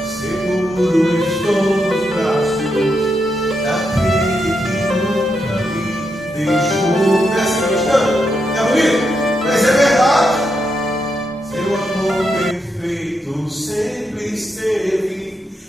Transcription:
Already playing: D2 D5
0.77 D2 B4
1.21 C5
1.43 D5
1.90 B4
2.11 A4
2.59 G4
2.65 A4
2.71 G4
2.75 B4
2.82 A4
3.51 D5
3.97 E5
4.21 F5
4.65 D5
4.90 C5
5.34 B4
5.57 D5
6.25 D2
6.47 F3 F5
6.70 G3 G5
6.92 A3 A5
7.38 G5
7.59 F3 F5
7.85 D3
8.05 C3 C5
8.27 D5
8.31 D3
8.77 E3
8.95 D5
9.00 D3
9.42 E3 E5
9.64 F3 F5
9.89 F3
10.10 E3 E5
10.28 E3
10.35 D3 D5
11.52 C5
11.75 D2 D5
12.10 F5
12.20 E5
12.41 F5
12.46 E5

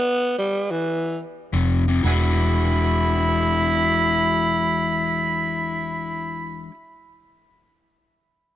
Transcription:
Already playing: B3
0.38 G3
0.71 E3
1.53 F1 F2 C3
1.88 F2 C3
2.03 E1 E3 G#3 D4 F#5 G#5 B5
2.07 E4 F#4

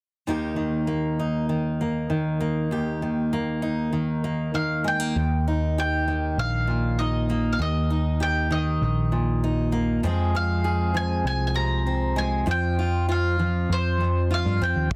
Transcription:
0.27 D#2 D#3 A#3 D#4 G4
0.56 D#3
0.87 A#3
1.19 D#4
1.49 D#3
1.81 A#3
2.10 D#3
2.41 A#3
2.71 D#2 G4
3.02 D#3
3.33 A#3
3.62 D#4
3.93 D#3
4.24 A#3
4.54 D#3 F5
4.84 G#3 G5
5.00 A#3
5.16 D#2
5.48 D#4
5.78 G4 G5
6.08 D#3
6.38 A#1 F5
6.67 A#2
6.99 D#4 D#5
7.30 A#3
7.53 F5
7.59 D#2 D#5
7.90 D#4
8.20 G4 G5
8.51 D#3 D#5
8.81 A#1
9.12 A#2
9.44 D#4
9.72 A#3
10.03 F2 F3 G#3 C4 G#4
10.35 C4 F5
10.64 G#4
10.94 F3 G#5
11.25 C2 G#5
11.47 G#5
11.54 C3 A#5
11.87 C4
12.16 G#3 G#5
12.46 F2 F3 C4 F4
12.51 G5
12.79 F4
13.09 F4 F5
13.39 F3
13.69 F2 C5
14.00 F2
14.31 F4 F5
14.45 G2
14.61 F2 C4 G5
14.76 D#2
14.91 kick, floor tom

